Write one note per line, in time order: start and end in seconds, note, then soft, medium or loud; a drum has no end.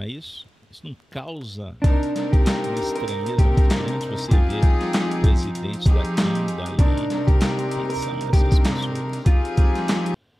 1.82 2.13 C3 medium
1.82 2.13 C4 medium
1.82 2.29 D4 medium
1.82 2.13 D4 medium
1.82 2.14 D#4 medium
1.82 kick loud
1.82 closed hi-hat medium
1.86 2.14 A#4 loud
2.03 closed hi-hat medium
2.15 3.30 C3 loud
2.15 3.31 C4 medium
2.15 3.31 D4 medium
2.15 3.31 D#4 medium
2.15 3.32 A#4 loud
2.15 snare soft
2.15 closed hi-hat medium
2.32 2.44 G4 medium
2.32 kick medium
2.32 closed hi-hat soft
2.45 2.92 G4 medium
2.45 snare loud
2.45 clap loud
2.45 closed hi-hat loud
2.64 closed hi-hat medium
2.77 closed hi-hat medium
2.96 3.36 A#4 medium
2.96 closed hi-hat medium
3.08 closed hi-hat medium
3.26 closed hi-hat medium
3.37 4.25 C3 loud
3.37 4.25 C4 medium
3.37 4.25 D4 medium
3.37 4.26 D#4 medium
3.37 3.67 G4 medium
3.37 4.26 A#4 loud
3.37 kick medium
3.37 closed hi-hat medium
3.57 kick loud
3.57 closed hi-hat medium
3.70 snare loud
3.70 clap medium
3.70 closed hi-hat loud
3.88 closed hi-hat medium
4.01 closed hi-hat medium
4.19 closed hi-hat medium
4.28 5.74 F3 loud
4.28 5.75 C4 medium
4.28 5.75 D#4 medium
4.28 5.75 G4 medium
4.28 5.75 G#4 loud
4.28 kick loud
4.28 closed hi-hat medium
4.33 6.32 F4 loud
4.50 closed hi-hat medium
4.63 kick medium
4.63 closed hi-hat medium
4.81 snare soft
4.81 closed hi-hat soft
4.93 snare loud
4.93 clap loud
4.93 closed hi-hat loud
5.11 closed hi-hat medium
5.24 kick loud
5.24 closed hi-hat medium
5.43 closed hi-hat soft
5.55 closed hi-hat medium
5.73 closed hi-hat medium
5.85 6.72 F3 loud
5.85 6.73 C4 medium
5.85 6.73 D#4 medium
5.85 6.73 G4 medium
5.85 6.74 G#4 loud
5.85 kick medium
5.85 closed hi-hat medium
6.05 closed hi-hat medium
6.17 snare loud
6.17 clap medium
6.17 closed hi-hat loud
6.35 closed hi-hat medium
6.48 closed hi-hat medium
6.66 closed hi-hat medium
6.78 7.08 C3 medium
6.78 7.08 C4 medium
6.78 7.08 D4 medium
6.78 7.26 D4 medium
6.78 7.08 D#4 medium
6.78 7.09 A#4 loud
6.78 kick loud
6.78 closed hi-hat medium
6.98 closed hi-hat medium
7.10 8.25 C3 loud
7.10 8.26 C4 medium
7.10 8.26 D4 medium
7.10 8.26 D#4 medium
7.10 8.27 A#4 loud
7.10 snare soft
7.10 closed hi-hat medium
7.27 7.39 G4 medium
7.27 kick medium
7.27 closed hi-hat soft
7.41 7.87 G4 medium
7.41 snare loud
7.41 clap loud
7.41 closed hi-hat loud
7.59 closed hi-hat medium
7.71 closed hi-hat medium
7.90 8.31 A#4 medium
7.90 closed hi-hat medium
8.02 closed hi-hat medium
8.21 closed hi-hat medium
8.32 9.19 C3 loud
8.32 9.20 C4 medium
8.32 9.20 D4 medium
8.32 9.20 D#4 medium
8.32 8.61 G4 medium
8.32 9.21 A#4 loud
8.32 kick medium
8.32 closed hi-hat medium
8.52 kick loud
8.52 closed hi-hat medium
8.65 snare loud
8.65 clap medium
8.65 closed hi-hat loud
8.82 closed hi-hat medium
8.95 closed hi-hat medium
9.13 closed hi-hat medium
9.23 10.14 F3 loud
9.23 10.14 C4 medium
9.23 10.14 D#4 medium
9.23 10.14 G4 medium
9.23 10.14 G#4 loud
9.23 kick loud
9.23 closed hi-hat medium
9.27 10.14 F4 loud
9.45 closed hi-hat soft
9.57 kick medium
9.57 closed hi-hat medium
9.75 snare soft
9.75 closed hi-hat soft
9.88 snare loud
9.88 clap loud
9.88 closed hi-hat loud
10.06 closed hi-hat medium